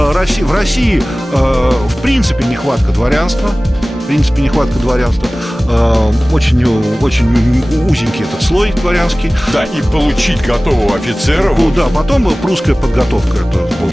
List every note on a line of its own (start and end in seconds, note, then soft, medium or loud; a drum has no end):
0.00 0.84 D#1 loud
0.00 0.44 F3 medium
0.00 0.45 D4 medium
0.00 0.46 D#4 medium
0.00 0.47 G4 medium
0.00 2.74 G4 medium
0.00 2.74 A#4 medium
0.00 2.74 D5 medium
0.00 5.55 F5 loud
0.00 snare soft
0.12 closed hi-hat medium
0.29 snare loud
0.29 closed hi-hat loud
0.29 closed hi-hat medium
0.45 1.06 F3 medium
0.45 1.07 D4 medium
0.45 1.08 D#4 medium
0.45 closed hi-hat medium
0.45 open hi-hat medium
0.50 1.09 A#4 medium
0.57 snare soft
0.57 snare medium
0.65 snare soft
0.65 closed hi-hat loud
0.65 closed hi-hat medium
0.75 snare soft
0.83 0.99 G1 medium
0.83 kick loud
0.83 closed hi-hat medium
0.92 snare soft
1.00 snare loud
1.00 closed hi-hat medium
1.08 1.32 F3 medium
1.08 1.34 D4 medium
1.08 1.34 D#4 medium
1.08 1.34 G4 medium
1.18 1.24 C5 medium
1.18 closed hi-hat medium
1.18 open hi-hat medium
1.27 1.33 C5 medium
1.33 1.61 D#1 loud
1.33 1.85 F3 medium
1.33 1.86 D4 medium
1.33 1.87 D#4 medium
1.33 kick loud
1.33 closed hi-hat loud
1.33 closed hi-hat medium
1.38 1.88 G4 medium
1.44 closed hi-hat soft
1.54 1.59 A#4 medium
1.54 closed hi-hat medium
1.63 2.40 A#1 medium
1.63 1.68 A#4 medium
1.71 snare loud
1.71 closed hi-hat loud
1.71 open hi-hat medium
1.80 closed hi-hat soft
1.86 2.48 F3 medium
1.86 2.48 D4 medium
1.86 2.49 D#4 medium
1.86 kick medium
1.86 closed hi-hat medium
1.86 open hi-hat medium
1.91 2.50 A#4 medium
1.97 snare soft
1.97 snare medium
2.06 closed hi-hat loud
2.06 closed hi-hat medium
2.23 2.40 C5 medium
2.23 kick loud
2.23 closed hi-hat medium
2.42 2.77 F5 medium
2.42 snare loud
2.42 closed hi-hat medium
2.49 2.73 F3 medium
2.49 2.75 D4 medium
2.49 2.75 D#4 medium
2.49 2.76 G4 medium
2.49 snare medium
2.49 closed hi-hat soft
2.59 snare medium
2.59 closed hi-hat medium
2.59 open hi-hat medium
2.64 snare medium
2.64 closed hi-hat medium
2.68 snare medium
2.68 closed hi-hat medium
2.72 3.26 F3 medium
2.72 snare medium
2.72 closed hi-hat medium
2.76 3.02 A#1 loud
2.76 3.27 A#3 medium
2.76 3.28 D4 medium
2.76 3.29 A4 medium
2.76 5.56 C5 medium
2.76 8.38 D5 medium
2.76 5.56 A5 medium
2.76 kick loud
2.76 closed hi-hat medium
2.86 snare soft
2.94 closed hi-hat medium
3.04 3.81 F1 medium
3.12 snare loud
3.12 closed hi-hat medium
3.27 3.89 F3 medium
3.27 3.90 A#3 medium
3.27 3.90 D4 medium
3.27 closed hi-hat medium
3.27 open hi-hat medium
3.33 3.91 A#4 medium
3.39 snare soft
3.39 snare medium
3.47 snare soft
3.47 closed hi-hat medium
3.65 kick loud
3.65 closed hi-hat medium
3.73 snare soft
3.82 snare loud
3.82 closed hi-hat medium
3.90 4.14 F3 medium
3.90 4.16 A#3 medium
3.90 4.16 D4 medium
3.90 4.17 A4 medium
4.00 closed hi-hat medium
4.00 open hi-hat medium
4.10 snare soft
4.16 4.43 A#1 loud
4.16 4.67 F3 medium
4.16 4.69 A#3 medium
4.16 4.69 D4 medium
4.16 kick loud
4.16 closed hi-hat medium
4.21 4.70 A4 medium
4.27 closed hi-hat soft
4.36 closed hi-hat medium
4.45 5.23 F1 medium
4.53 snare loud
4.53 closed hi-hat medium
4.53 open hi-hat medium
4.63 closed hi-hat soft
4.69 5.30 F3 medium
4.69 5.31 A#3 medium
4.69 5.32 D4 medium
4.69 kick medium
4.69 closed hi-hat medium
4.69 open hi-hat medium
4.74 5.32 A#4 medium
4.80 snare soft
4.80 snare medium
4.88 closed hi-hat medium
4.98 snare soft
5.06 kick loud
5.06 closed hi-hat medium
5.24 snare loud
5.24 closed hi-hat medium
5.32 5.57 F3 medium
5.32 5.57 A#3 medium
5.32 5.57 D4 medium
5.32 5.58 A4 medium
5.32 snare soft
5.32 closed hi-hat soft
5.42 closed hi-hat medium
5.42 open hi-hat medium
5.57 6.49 C2 loud
5.57 6.08 D#3 medium
5.57 6.10 A#3 medium
5.57 8.39 A#3 medium
5.57 6.11 C4 medium
5.57 11.20 D#5 medium
5.57 13.91 G5 medium
5.57 kick loud
5.57 closed hi-hat medium
5.62 6.11 G4 medium
5.69 snare soft
5.77 closed hi-hat medium
5.94 snare loud
5.94 closed hi-hat medium
6.10 6.71 D#3 medium
6.10 6.72 A#3 medium
6.10 6.73 C4 medium
6.10 closed hi-hat medium
6.10 open hi-hat medium
6.15 6.74 A4 medium
6.21 snare soft
6.21 snare medium
6.29 snare soft
6.29 closed hi-hat medium
6.48 6.64 F2 loud
6.48 kick loud
6.48 closed hi-hat medium
6.56 snare soft
6.65 snare loud
6.65 closed hi-hat medium
6.73 6.97 D#3 medium
6.73 6.98 A#3 medium
6.73 6.99 C4 medium
6.73 6.99 G4 medium
6.83 6.88 C5 medium
6.83 closed hi-hat medium
6.83 open hi-hat medium
6.92 6.97 C5 medium
6.92 snare soft
6.98 7.26 C2 loud
6.98 7.50 D#3 medium
6.98 7.51 A#3 medium
6.98 7.52 C4 medium
6.98 kick loud
6.98 closed hi-hat medium
7.03 7.53 G4 medium
7.09 closed hi-hat soft
7.18 7.24 A#4 medium
7.18 closed hi-hat medium
7.27 8.05 A#1 medium
7.27 7.33 A#4 medium
7.35 snare loud
7.35 closed hi-hat medium
7.35 open hi-hat medium
7.45 closed hi-hat soft
7.51 8.12 D#3 medium
7.51 8.13 A#3 medium
7.51 8.14 C4 medium
7.51 kick medium
7.51 closed hi-hat medium
7.51 open hi-hat medium
7.56 8.15 A4 medium
7.62 snare soft
7.62 snare medium
7.71 closed hi-hat loud
7.71 closed hi-hat medium
7.89 kick loud
7.89 closed hi-hat medium
7.98 8.33 A#4 medium
8.06 snare loud
8.06 closed hi-hat medium
8.14 8.39 D#3 medium
8.14 8.39 A#3 medium
8.14 8.40 C4 medium
8.14 8.40 G4 medium
8.14 snare soft
8.14 closed hi-hat soft
8.23 snare medium
8.23 closed hi-hat medium
8.23 open hi-hat medium
8.29 snare medium
8.29 closed hi-hat medium
8.32 snare medium
8.32 closed hi-hat medium
8.38 8.91 F3 medium
8.38 8.92 A3 medium
8.38 snare medium
8.38 closed hi-hat medium
8.42 8.67 F1 loud
8.42 8.93 D#4 medium
8.42 8.94 G4 medium
8.42 11.21 A4 medium
8.42 11.21 C5 medium
8.42 kick loud
8.42 closed hi-hat medium
8.51 snare medium
8.59 closed hi-hat medium
8.68 9.46 D#1 medium
8.77 snare loud
8.77 closed hi-hat medium
8.92 9.53 F3 medium
8.92 9.54 A3 medium
8.92 9.55 D#4 medium
8.92 snare loud
8.92 closed hi-hat medium
8.92 open hi-hat medium
8.97 9.56 A4 medium
9.04 snare loud
9.04 snare medium
9.04 closed hi-hat medium
9.12 snare soft
9.12 closed hi-hat medium
9.21 closed hi-hat medium
9.30 kick loud
9.30 snare soft
9.30 closed hi-hat medium
9.40 closed hi-hat medium
9.47 snare loud
9.47 closed hi-hat medium
9.55 9.79 F3 medium
9.55 9.80 A3 medium
9.55 9.81 D#4 medium
9.55 9.81 G4 medium
9.65 closed hi-hat medium
9.65 open hi-hat medium
9.74 snare soft
9.80 10.08 F1 loud
9.80 10.32 F3 medium
9.80 10.33 A3 medium
9.80 10.34 D#4 medium
9.80 kick loud
9.80 closed hi-hat medium
9.85 10.35 G4 medium
9.92 snare soft
9.92 closed hi-hat soft
9.99 snare loud
9.99 closed hi-hat medium
10.09 10.87 D#1 medium
10.09 snare loud
10.09 closed hi-hat medium
10.17 snare loud
10.17 closed hi-hat loud
10.17 open hi-hat medium
10.27 closed hi-hat soft
10.33 10.95 F3 medium
10.33 10.95 A3 medium
10.33 10.96 D#4 medium
10.33 kick medium
10.33 closed hi-hat medium
10.33 open hi-hat medium
10.38 10.97 A4 medium
10.44 snare soft
10.44 snare medium
10.53 snare loud
10.53 closed hi-hat medium
10.53 closed hi-hat loud
10.71 kick loud
10.71 snare loud
10.71 closed hi-hat medium
10.79 snare medium
10.79 closed hi-hat medium
10.88 snare loud
10.88 closed hi-hat medium
10.88 closed hi-hat loud
10.96 11.20 F3 medium
10.96 11.22 A3 medium
10.96 11.22 D#4 medium
10.96 11.23 G4 medium
10.96 snare soft
10.96 closed hi-hat soft
11.06 closed hi-hat medium
11.06 open hi-hat medium
11.16 snare soft
11.21 12.14 D#1 loud
11.21 11.73 F3 medium
11.21 11.74 D4 medium
11.21 11.75 D#4 medium
11.21 13.91 A#4 medium
11.21 13.91 D5 medium
11.21 13.91 F5 medium
11.21 kick loud
11.21 closed hi-hat medium
11.27 11.76 G4 medium
11.32 snare soft
11.42 closed hi-hat medium
11.59 snare loud
11.59 closed hi-hat medium
11.59 closed hi-hat loud
11.74 12.36 F3 medium
11.74 12.37 D4 medium
11.74 12.37 D#4 medium
11.74 closed hi-hat medium
11.74 open hi-hat medium
11.80 12.38 A#4 medium
11.86 snare medium
11.94 snare soft
11.94 closed hi-hat medium
11.94 closed hi-hat loud
12.12 12.28 G1 loud
12.12 kick loud
12.12 closed hi-hat medium
12.21 snare soft
12.30 snare loud
12.30 closed hi-hat medium
12.38 12.61 F3 medium
12.38 12.63 D4 medium
12.38 12.63 D#4 medium
12.38 12.64 G4 medium
12.47 12.53 C5 medium
12.47 closed hi-hat medium
12.47 open hi-hat medium
12.56 12.62 C5 medium
12.56 snare soft
12.63 12.90 D#1 loud
12.63 13.14 F3 medium
12.63 13.16 D4 medium
12.63 13.17 D#4 medium
12.63 kick loud
12.63 closed hi-hat medium
12.68 13.17 G4 medium
12.74 closed hi-hat soft
12.83 12.89 A#4 medium
12.83 closed hi-hat medium
12.92 13.70 A#1 medium
12.92 12.97 A#4 medium
13.01 snare loud
13.01 closed hi-hat loud
13.01 open hi-hat medium
13.09 closed hi-hat soft
13.16 13.77 F3 medium
13.16 13.78 D4 medium
13.16 13.79 D#4 medium
13.16 kick medium
13.16 closed hi-hat medium
13.16 open hi-hat medium
13.21 13.79 A#4 medium
13.26 snare soft
13.26 snare medium
13.36 closed hi-hat medium
13.53 13.69 C5 medium
13.53 kick loud
13.53 closed hi-hat medium
13.71 13.91 F5 medium
13.71 snare loud
13.71 closed hi-hat medium
13.79 13.91 F3 medium
13.79 13.91 D4 medium
13.79 13.91 D#4 medium
13.79 13.91 G4 medium
13.79 snare soft
13.79 closed hi-hat soft
13.88 closed hi-hat medium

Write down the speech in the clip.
Росси- в России, э, в принципе, нехватка дворянства. В принципе, нехватка дворянства. Э, очень, очень узенький этот слой дворянский. Да, и получить готового офицера. Ну, да, потом прусская подготовка, это, Ну,